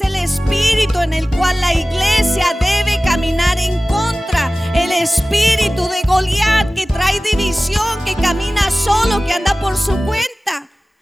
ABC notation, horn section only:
X:1
M:4/4
L:1/16
Q:"Swing 16ths" 1/4=70
K:Edor
V:1 name="Horn section"
[CFAc]6 z2 [B,EGB]6 z2 | [A,CEA]12- [A,CEA]2 z2 | [G,B,EG]2 [E,G,B,E]2 [D,G,B,D]4 [E,G,B,E]4 [G,B,EG]3 z |]